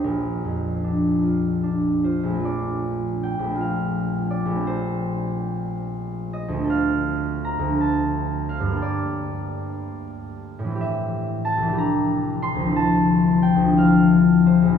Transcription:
<<
  \new Staff \with { instrumentName = "Harp" } { \time 6/8 \key bes \major \tempo 4. = 59 << { <bes' c'' d''>2~ <bes' c'' d''>8 c''8 | d''4 g''8 f''4 d''8 | c''2~ c''8 ees''8 | f''4 bes''8 a''4 f''8 |
d''2. | \key d \minor e''4 a''8 bes''4 c'''8 | a''4 g''8 f''4 c''8 | } \\ { <bes,, bes d'>8 f,8 d'8 f'8 d'8 f'8~ | f'2.~ | f'2.~ | f'2. |
r2. | r2. | r2. | } >> }
  \new Staff \with { instrumentName = "Harp" } { \time 6/8 \key bes \major r2. | <bes,, a c' f'>4. <bes,, a c' f'>4. | <bes,, a c' g'>2. | <d, a c' a'>4. <d, a c' a'>4. |
<g, g bes a'>2. | \key d \minor <a, e c' g'>4. <c, e d' g'>4. | <d, f c' e'>4. <d, f c' e'>4. | }
>>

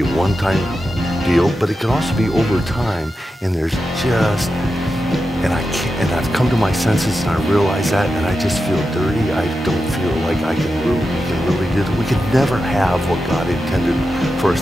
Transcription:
<<
  \new Staff \with { instrumentName = "Lead electric guitar" } { \time 4/4 \key ees \lydian \tempo 4 = 131 f''8 f''4 f''4. a''8 g''8 | f''2.~ f''8 r8 | r1 | r1 |
r1 | r1 | r1 | r1 | }
  \new Staff \with { instrumentName = "Distorted electric guitar" } { \clef bass \time 4/4 \key ees \lydian f,8 f,8 bes,8 f,8 f,8 c8 r4 | f,8 f,8 bes,8 f,8 r2 | <f, c f>2 <f, c f>2 | <f, c f>2 <f, c f>2 |
<ees bes ees'>2 <ees bes ees'>2 | <ees bes ees'>2 <ees bes ees'>2 | <f, c f>2 <f, c f>2 | <f, c f>2 <f, c f>2 | }
  \new Staff \with { instrumentName = "Fingered electric bass" } { \clef bass \time 4/4 \key ees \lydian f,,8 f,,8 bes,,8 f,,8 f,,8 c,8 r4 | f,,8 f,,8 bes,,8 f,,8 r2 | f,,8 f,,8 f,,8 f,,8 f,,8 bes,,8 f,,8 f,,8 | f,,8 f,,8 f,,8 ees,8 f,,8 f,,8 f,,8 d,8 |
ees,8 ees,8 ees,8 ees,8 ees,8 g,8 ees,8 ees,8 | ees,8 ees,8 ees,8 c8 ees,8 ees,8 ees,8 ees,8 | f,,8 f,,8 f,,8 f,,8 f,,8 bes,,8 f,,8 f,,8 | f,,8 f,,8 f,,8 ees,8 f,,8 f,,8 f,,8 f,,8 | }
  \new DrumStaff \with { instrumentName = "Drums" } \drummode { \time 4/4 <hho bd>8 <hho bd>8 <hho sn>8 hho16 bd16 <hho bd>8 hho8 <hho sn>16 sn16 <hho sn>8 | <hho bd>8 <hho bd>8 <hho sn>8 <hho bd>16 bd16 <cymc bd>4 r4 | <cymc bd>8 cymc8 <cymc sn>8 <cymc bd>8 <cymc bd>8 <cymc bd>8 <cymc sn>8 cymc16 bd16 | <cymc bd>16 sn16 cymc8 <cymc sn>8 <cymc bd>8 <cymc bd>8 <cymc bd>8 <cymc sn>8 cymc16 bd16 |
<cymc bd>8 cymc8 <cymc sn>8 <cymc bd>8 <cymc bd>8 <cymc bd>8 <cymc sn>8 cymc16 bd16 | <cymc bd>8 cymc8 <cymc sn>8 <cymc bd>8 <cymc bd>8 <cymc bd>8 <cymc sn>8 cymc16 bd16 | <cymc bd>8 cymc8 <cymc sn>8 <cymc bd>8 <cymc bd>8 <cymc bd>8 <cymc sn>8 cymc16 bd16 | <cymc bd>8 cymc8 <cymc sn>8 <cymc bd>8 <cymc bd>8 <cymc bd>8 <cymc sn>8 cymc16 bd16 | }
>>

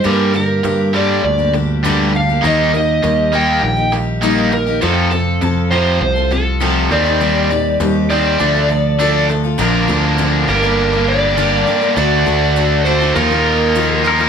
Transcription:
<<
  \new Staff \with { instrumentName = "Electric slide guitar" } { \time 4/4 \key g \minor \tempo 4 = 101 bes'8 bes'4 d''8 d''8 r4 f''8 | ees''8 ees''4 g''8 g''8 r4 bes'8 | a'8 a'4 c''8 c''8 a'4 d''8~ | d''4 r8 d''2 r8 |
r4. bes'4 d''4. | d''4. c''8 bes'4. r8 | }
  \new Staff \with { instrumentName = "Clean electric guitar" } { \time 4/4 \key g \minor r1 | r1 | r1 | r1 |
r1 | r2. r8 bes'16 bes'16 | }
  \new Staff \with { instrumentName = "Steel-string acoustic guitar" } { \time 4/4 \key g \minor <g, d g bes d' g'>8 <g bes d' g'>8 <g, d g bes d' g'>8 <g bes d' g'>8. <g bes d' g'>16 <g bes d' g'>8 <g, d g bes d' g'>8 <g bes d' g'>16 <g bes d' g'>16 | <ees g bes ees' g'>8 <g bes ees' g'>8 <ees g bes ees' g'>8 <g bes ees' g'>8. <bes ees' g'>16 <g bes ees' g'>8 <ees g bes ees' g'>8 <g bes ees' g'>16 <bes ees' g'>16 | <f c' f' a'>8 <f c' f' a'>8 <f c' f' a'>8 <f c' f' a'>8. <c' f' a'>16 <f c' f' a'>8 <f c' f' a'>8 <g c' ees' g'>16 <c' ees' g'>16 | <ees g c' ees' g'>8 <g c' ees' g'>8 <ees g c' ees' g'>8 <g c' ees' g'>8 <d f d' f' a'>16 <d' f' a'>16 <f d' f' a'>8 <d f d' f' a'>8 <f d' f' a'>16 <d' f' a'>16 |
<bes, d f c' d' bes'>8 <f c' d' bes'>8 <bes, d f c' d' bes'>8 <g bes d' bes'>16 <g bes d' bes'>8 <g bes d' bes'>8. <g, d g bes d' bes'>8 <g bes d' bes'>16 <g bes d' bes'>16 | <d a d' fis' a'>8 <a d' fis' a'>8 <d a d' fis' a'>8 <a d' fis' a'>16 <d' fis' a'>16 <ees f bes f' bes'>16 <bes f' bes'>8. <ees f bes f' bes'>8 <f bes f' bes'>16 <bes f' bes'>16 | }
  \new Staff \with { instrumentName = "Overdriven electric guitar" } { \clef bass \time 4/4 \key g \minor <g, d g>8 <g, d>8 <g, d>8 <g, d g>8 <g, d>8 <g, d>8 <g, d g>8 <g, d>8 | <ees bes ees'>8 <ees bes>8 <ees bes>8 <ees bes ees'>8 <ees bes>8 <ees bes>8 <ees bes ees'>8 <ees bes>8 | <f, c f>8 <f, c>8 <f, c>8 <f, c f>8 <f, c>8 <f, c>8 <f, c f>8 <ees g c'>8 | <ees g c'>8 <ees g>8 <ees g>8 <ees g c'>8 <d a d'>8 <d a>8 <d a d'>8 <d a>8 |
<bes, d f bes d' bes'>4. <g, d g bes d' g'>4. <g, d g bes d' g'>4 | <d a d' fis'>4. <d a d' fis'>8 <ees bes ees' f'>4. <ees bes ees' f'>8 | }
  \new Staff \with { instrumentName = "Picked electric bass" } { \clef bass \time 4/4 \key g \minor g,4 g,4 d,2 | ees,4 ees,4 bes,,2 | f,4 f,4 c,4. ees,8~ | ees,4 ees,4 d,2 |
bes,,8 d,4 g,,2 r8 | d,8 d,4. ees,2 | }
>>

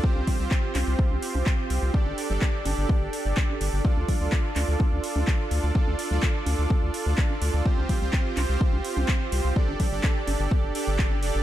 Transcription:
<<
  \new Staff \with { instrumentName = "Supersaw synth" } { \time 4/4 \key d \minor \tempo 4 = 126 <c' f' g' c''>8. <c' f' g' c''>2.~ <c' f' g' c''>16 | <d' g' a' d''>8. <d' g' a' d''>2.~ <d' g' a' d''>16 | <d' f' a' d''>8. <d' f' a' d''>2.~ <d' f' a' d''>16 | <d' f' a' d''>8. <d' f' a' d''>2.~ <d' f' a' d''>16 |
<c' f' g' c''>8. <c' f' g' c''>2.~ <c' f' g' c''>16 | <d' g' a' d''>8. <d' g' a' d''>4.~ <d' g' a' d''>16 <d' g' a' d''>4 <d' g' a' d''>8 | }
  \new Staff \with { instrumentName = "Analog synth bass" } { \clef bass \time 4/4 \key d \minor r16 c,16 r16 c,16 r8 c,16 c,16 r16 c,16 r16 c,16 r8 c,16 c,16 | r16 g,,16 r16 g,,16 r8 g,,16 g,,16 r16 g,,16 r16 g,,16 r8 g,,16 g,,16 | r16 d,16 r16 d,16 r8 d,16 d,16 r16 d,16 r16 d,16 r8 d,16 d,16 | r16 d,16 r16 d,16 r8 d,16 d,16 r16 d,16 r16 d,16 r8 d,16 d,16 |
r16 c,16 r16 c,16 r8 c,16 c,16 r16 c,16 r16 c,16 r8 c,16 c,16 | r16 g,,16 r16 g,,16 r8 g,,16 g,,16 r16 g,,16 r16 g,,8. f,,16 g,,16 | }
  \new DrumStaff \with { instrumentName = "Drums" } \drummode { \time 4/4 bd16 cgho16 <cgl hho bd>16 cgl16 <hc bd>8 <hc cgho hho>8 bd16 cgho16 hho16 cgho16 <hc bd>8 hho8 | bd16 cgho16 hho16 cgl16 <hc bd>8 <cgho hho>8 bd8 hho8 <hc bd>16 cgho16 hho8 | bd16 cgho16 <cgl hho bd>16 cgl16 <hc bd>8 <hc cgho hho>8 bd16 cgho16 hho16 cgho16 <hc bd>8 hho8 | bd16 cgho16 hho16 cgl16 <hc bd>8 <cgho hho>8 bd8 hho8 <hc bd>16 cgho16 hho8 |
bd16 cgho16 <cgl hho bd>16 cgl16 <hc bd>8 <hc cgho hho>8 bd16 cgho16 hho16 cgho16 <hc bd>8 hho8 | bd16 cgho16 <cgl hho bd>16 cgl16 <hc bd>8 <cgho hho>8 bd8 hho8 <hc bd>16 cgho16 hho8 | }
>>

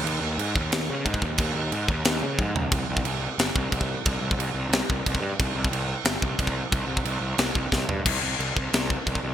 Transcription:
<<
  \new Staff \with { instrumentName = "Picked electric bass" } { \clef bass \time 4/4 \key c \phrygian \tempo 4 = 180 ees,8 ees,8 aes,8 ees,8 ees,8 des8 aes,8 ees,8 | ees,8 ees,8 aes,8 ees,8 ees,8 des8 aes,8 des,8 | c,8 c,8 c,4 g,,8 c,8 c,4 | c,8 c,8 c,8 c,8 c,8 c,8 c,8 g,8 |
c,8 c,8 c,4 g,,8 c,8 c,4 | c,8 c,8 c,8 c,8 c,8 c,8 c,8 g,8 | c,8 c,8 c,8 c,8 c,4 c,8 c,8 | }
  \new DrumStaff \with { instrumentName = "Drums" } \drummode { \time 4/4 cymc4 cymc8 bd8 <cymc sn>4 <cymc bd>16 bd16 bd8 | <cymc bd>4 cymc8 bd8 <cymc sn>4 <bd tommh>8 tomfh8 | <cymc bd>8. bd16 cymc4 <cymc sn>8 bd8 <cymc bd>16 bd8. | <cymc bd>8. bd16 cymc4 <cymc sn>8 bd8 <cymc bd>16 bd8. |
<cymc bd>8. bd16 cymc4 <cymc sn>8 bd8 <cymc bd>16 bd8. | <cymc bd>8. bd16 cymc4 <cymc sn>8 bd8 <bd sn>8 tomfh8 | <cymc bd>4 cymc8 bd8 <cymc sn>8 bd8 <cymc bd>16 bd8. | }
>>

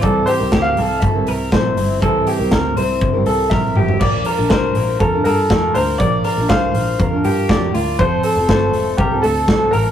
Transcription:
<<
  \new Staff \with { instrumentName = "Upright piano" } { \time 4/4 \key bes \lydian \tempo 4 = 121 d''8 c''8. f''8. e''2~ | e''2. e''4 | d''4 bes'4 a'8 bes'4 c''8 | d''4 f''2 d''4 |
c''4 a'4 g'8 a'4 bes'8 | }
  \new Staff \with { instrumentName = "Clean electric guitar" } { \time 4/4 \key bes \lydian a'8 g'8 g'8 a'4 bes'8 c''4 | a'8 g'8 bes'8 c''4 a'8 bes'8 g'8 | d''8 bes'8 c''4 bes'8 a'8 a'8 bes'8 | d''8 bes'8 c''4 bes'8 g'4 f'8 |
c''8 a'8 c''4 bes'8 a'8 a'8 bes'8 | }
  \new Staff \with { instrumentName = "Steel-string acoustic guitar" } { \time 4/4 \key bes \lydian <c e g c' e' bes'>8. <g c' e' bes'>8. <g c' e' bes'>8. <g c' e' bes'>8. <g c' e' bes'>8 <g c' e' bes'>8 | <c e g c' e' bes'>8. <g c' e' bes'>8. <g c' e' bes'>8. <g c' e' bes'>8. <g c' e' bes'>8 <g c' e' bes'>8 | <bes, f bes d' f' bes'>8. <bes d' f' bes'>8. <bes d' f' bes'>8. <bes d' f' bes'>8. <bes d' f' bes'>8 <bes d' f' bes'>8 | <bes, f bes d' f' bes'>8. <bes d' f' bes'>8. <bes d' f' bes'>8. <bes d' f' bes'>8. <bes d' f' bes'>8 <bes d' f' bes'>8 |
<f a c' f' a'>8. <c' f' a'>8. <a c' f' a'>8. <c' f' a'>8. <a c' f' a'>8 <a c' f' a'>8 | }
  \new Staff \with { instrumentName = "Picked electric bass" } { \clef bass \time 4/4 \key bes \lydian c,8 r16 c,16 d,8 c,8 g,,8 c,8 bes,,8 g,,8 | c,8 r16 c,16 d,8 c,8 g,,8 c,8 bes,,8 g,,8 | bes,,8 r16 bes,,16 c,8 bes,,8 f,8 g,8 f,8 d,8 | bes,,8 r16 bes,,16 c,8 bes,,8 f,8 g,8 f,8 d,8 |
f,,8 r16 f,,16 g,,8 f,,8 c,8 d,8 c,8 a,,8 | }
  \new DrumStaff \with { instrumentName = "Drums" } \drummode { \time 4/4 <hh bd>8 hho8 <hh bd sn>8 hho8 <hh bd>8 hho8 <hh bd sn>8 hho8 | <hh bd>8 hho8 <hh bd sn>8 hho8 <hh bd>8 hho8 <bd sn>8 toml16 tomfh16 | <cymc bd>8 hho8 <hh bd sn>8 hho8 <hh bd>8 hho8 <hh bd sn>8 hho8 | <hh bd>8 hho8 <hh bd sn>8 hho8 <hh bd>8 hho8 <hh bd sn>8 hho8 |
<hh bd>8 hho8 <hh bd sn>8 hho8 <hh bd>8 hho8 <hh bd sn>8 hho8 | }
>>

